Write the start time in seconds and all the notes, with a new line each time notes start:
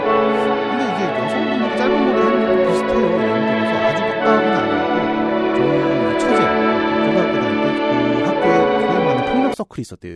Already playing: A2 C#3 E4
0.01 C#3 A4 C#6
0.05 A1 A2 A3 C#4 A4 E5 F#5
1.09 F#4 A4 E5
1.63 D5
2.13 A4 C#5 E5 C#6
2.65 B4
3.18 E4 A4 E5
4.05 D3
4.09 E4
4.14 F#3
4.18 F#3 A4 F#5
4.22 D2 D4 E4 A4 F#5 E6
4.74 B4
5.26 F#4 B4 D5
5.78 E4
6.29 A4 F#5 E6
7.35 D4 A4
8.25 D3
8.29 C#3
8.38 B4 F#5
8.42 D2 D3 B3 C#4 B4 F#5 C#6
8.97 G5
9.48 F#4 B4 F#5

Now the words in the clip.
어, 근데 이제 여성분들이 짧은 머리 하는 것도 비슷해요. 예를 들어서 아주 빡빡은 아니어도 음. 저희 이제 처제, 음. 그러니까 고등학교 다닐 때 그 학교에 소위 말하는 폭력 서클이 있었대요.